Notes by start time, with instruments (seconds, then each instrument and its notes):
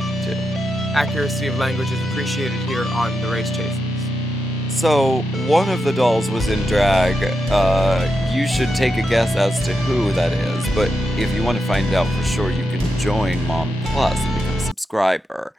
Already playing: distorted electric guitar B1 F#2 B2
0.01 lead electric guitar D5
0.56 lead electric guitar E5
1.09 lead electric guitar D5
1.62 lead electric guitar B4
2.12 distorted electric guitar B1 F#2 B2
2.68 lead electric guitar D5
5.34 lead electric guitar A4
6.40 fingered electric bass B0, distorted electric guitar B1 F#2 B2, lead electric guitar B4, kick, crash
6.92 lead electric guitar D5, crash
7.47 fingered electric bass E1, crash
7.64 lead electric guitar C5
7.77 snare
7.98 lead electric guitar E5, crash
8.51 fingered electric bass F#1, lead electric guitar F#5, crash
8.57 snare
9.04 lead electric guitar E5, crash
9.58 fingered electric bass A1, lead electric guitar D5, crash
10.15 crash
10.64 fingered electric bass B0, distorted electric guitar B1 F#2, lead electric guitar B4, kick, crash
10.69 distorted electric guitar B2
11.20 crash
11.73 fingered electric bass E1, crash
12.04 snare
12.26 kick, crash
12.80 fingered electric bass F#1, snare, crash
13.33 crash
13.86 fingered electric bass D1, lead electric guitar A4, crash
14.40 crash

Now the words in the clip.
too. Accuracy of language is appreciated here on the Race Chasems. So one of the dolls was in drag. Uh, you should take a guess as to who that is. But if you want to find out for sure, you can join Mom Plus and become a subscriber.